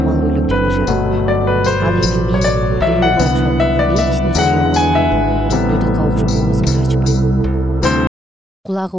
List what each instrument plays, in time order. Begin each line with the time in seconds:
Already playing: fingered electric bass D2, grand piano E3 F#3 C4, tonewheel organ F#3 C4 D4 A4
0.49 fingered electric bass F#1, grand piano B4
0.87 fingered electric bass G1, tonewheel organ B2 F#3 F#4 A4, grand piano B2 F#3 A3, tambourine
1.28 grand piano D5
1.47 grand piano B4
1.64 grand piano C5, tambourine
2.03 fingered electric bass A1, tambourine
2.34 grand piano C#5
2.41 grand piano D5, tambourine
2.80 fingered electric bass B1, grand piano E5
3.02 grand piano F#5
3.18 fingered electric bass C2, tonewheel organ C3 E4 B4, grand piano D3 E3 B3, tambourine
3.60 grand piano E5
3.79 grand piano D5
3.96 grand piano E5, tambourine
4.35 fingered electric bass E2, grand piano D3 F#3 G#3 F#5, tonewheel organ G#3 D4, tambourine
4.74 grand piano G#5, tambourine
4.95 grand piano E5
5.12 fingered electric bass G#1
5.50 fingered electric bass A1, tonewheel organ C3 G3 E4 A4, grand piano C3 G3 B3, tambourine
6.28 tambourine
6.67 fingered electric bass C2, tambourine
7.06 tambourine
7.44 fingered electric bass C2
7.82 fingered electric bass D2, grand piano E3 G3 C4 C5, tonewheel organ D4, tambourine